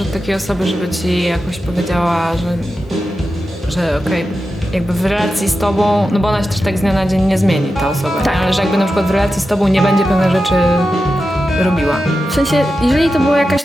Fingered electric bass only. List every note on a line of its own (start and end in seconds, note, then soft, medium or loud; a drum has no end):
0.05 0.41 A1 medium
0.77 muted fingered electric bass stroke soft
0.90 1.14 E2 medium
1.35 1.46 C#2 medium
1.63 1.74 B1 medium
2.33 2.69 A1 medium
3.05 muted fingered electric bass stroke medium
3.19 3.43 E2 medium
3.63 3.74 C#2 medium
3.92 4.03 C#2 medium
4.33 4.46 B1 medium
4.48 4.60 G#1 medium
4.62 4.98 A1 loud
5.34 muted fingered electric bass stroke medium
5.48 5.71 E2 loud
5.76 5.89 A2 loud
5.91 6.02 G#2 medium
6.20 6.33 C#2 medium
6.33 6.46 B1 medium
6.48 6.60 A1 medium
6.77 6.88 B1 medium
6.91 7.14 C#2 medium
7.34 7.45 G#2 medium
7.48 7.60 C#3 loud
7.76 muted fingered electric bass stroke medium
7.91 8.03 C#3 medium
8.34 8.57 C#2 medium
8.91 9.03 E2 loud
9.06 9.17 C2 medium
9.19 9.43 C#2 medium
9.63 9.74 C#2 medium
9.76 9.89 C#3 loud
10.05 muted fingered electric bass stroke medium
10.20 10.31 C#3 loud
10.63 10.86 B2 loud
11.05 11.16 C#3 medium
11.35 11.46 D2 medium
11.48 11.71 D#2 loud
11.92 12.03 A#2 medium
12.05 12.17 D#3 loud
12.34 muted fingered electric bass stroke medium
12.49 12.60 D#3 loud
12.91 13.14 D#2 medium
13.48 13.57 F#2 medium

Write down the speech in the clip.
od takiej osoby, żeby ci jakoś powiedziała, że, że okej, okay, jakby w relacji z tobą, no bo ona się też tak z dnia na dzień nie zmieni, ta osoba, tak. nie? ale że jakby na przykład w relacji z tobą nie będzie pewne rzeczy robiła. W sensie, jeżeli to była jakaś